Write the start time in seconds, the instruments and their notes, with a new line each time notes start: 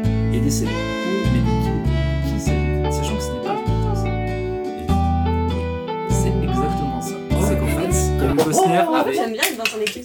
Already playing: clean electric guitar A3
0.03 fingered electric bass A1, steel-string acoustic guitar A2 E3 A3 C#4 E4
0.64 steel-string acoustic guitar E3 A3 C#4 E4, fiddle C5
1.01 steel-string acoustic guitar A3 C#4 E4
1.24 fingered electric bass B1, steel-string acoustic guitar A2 E3 A3 C#4 E4
1.45 fiddle A4
1.65 fiddle G4
1.85 fingered electric bass C#2, steel-string acoustic guitar E3 A3 C#4 E4, fiddle E4
2.22 steel-string acoustic guitar A3 C#4 E4
2.46 fingered electric bass D2, steel-string acoustic guitar D3 A3 D4 F#4, clean electric guitar F#4
2.84 clean electric guitar A4
3.06 steel-string acoustic guitar D3 A3 D4 F#4, clean electric guitar B4
3.43 steel-string acoustic guitar A3 D4 F#4, clean electric guitar A4
3.66 fingered electric bass A1, steel-string acoustic guitar D3 A3 D4 F#4
3.93 clean electric guitar G4
4.06 clean electric guitar F#4
4.27 steel-string acoustic guitar D3 A3 D4 F#4
4.64 steel-string acoustic guitar A3 D4 F#4
4.88 steel-string acoustic guitar E2 B2 E3 G3 B3 G4, fingered electric bass E2, clean electric guitar G4
5.26 clean electric guitar A4
5.48 steel-string acoustic guitar E3 G3 B3 G4, clean electric guitar B4
5.88 clean electric guitar A4
6.09 fingered electric bass B1, steel-string acoustic guitar E2 B2 E3 G3 B3 G4
6.48 clean electric guitar G4
6.69 steel-string acoustic guitar E3 G3 B3 G4
7.06 steel-string acoustic guitar E3 G3 B3 G4
7.30 fingered electric bass D2, steel-string acoustic guitar D3 A3 D4 F#4, clean electric guitar D4
7.67 clean electric guitar E4
7.80 clean electric guitar F#4
7.90 fingered electric bass D2, steel-string acoustic guitar D3 A3 D4 F#4
8.29 clean electric guitar E4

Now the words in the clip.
est décédée. Mais de qui, de, de qui s'agit-il Sachant que ce n'est pas une actrice. Et Didi Oui, c'est exactement ça. Oh, c'est qu'en fait, Kevin Costner Oh, avait, J'aime bien être dans son équipe.